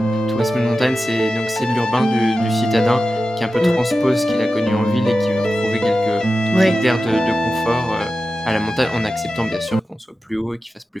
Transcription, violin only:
0.00 0.41 C5 soft
0.39 0.81 D5 soft
0.80 1.58 E5 medium
1.56 1.99 A5 medium
1.97 2.38 G5 medium
2.37 3.53 F5 medium
3.54 3.92 E5 medium
3.91 4.68 D5 medium
4.66 5.07 C5 medium
5.05 5.45 D5 soft
5.44 5.84 E5 medium
5.82 6.22 F5 medium
6.20 7.11 E5 medium
7.12 8.02 A5 medium
8.01 8.87 G#5 soft
8.85 9.09 E5 medium
9.07 9.30 F5 soft
9.29 9.54 E5 soft
9.52 9.70 D5 soft
9.71 9.79 C5 soft

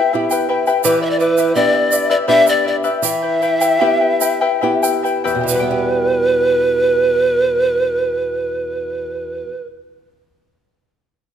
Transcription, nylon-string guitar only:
0.14 0.71 B3 medium
0.14 0.71 E4 medium
0.14 0.71 G4 medium
0.85 1.54 E3 medium
1.55 2.14 B3 medium
1.55 2.14 D4 soft
1.55 2.14 G4 medium
2.28 2.88 B3 medium
2.28 2.88 D4 medium
2.28 2.89 G4 medium
3.02 3.78 E3 medium
3.81 4.46 B3 medium
3.81 4.46 E4 soft
3.81 4.46 G4 medium
4.63 5.31 B3 medium
4.63 5.32 E4 medium
4.63 5.32 G4 medium
5.25 9.43 E2 medium
5.35 9.52 B2 medium
5.43 9.61 E3 medium
5.53 9.70 G3 medium
5.62 9.79 B3 medium
5.71 9.88 G4 medium

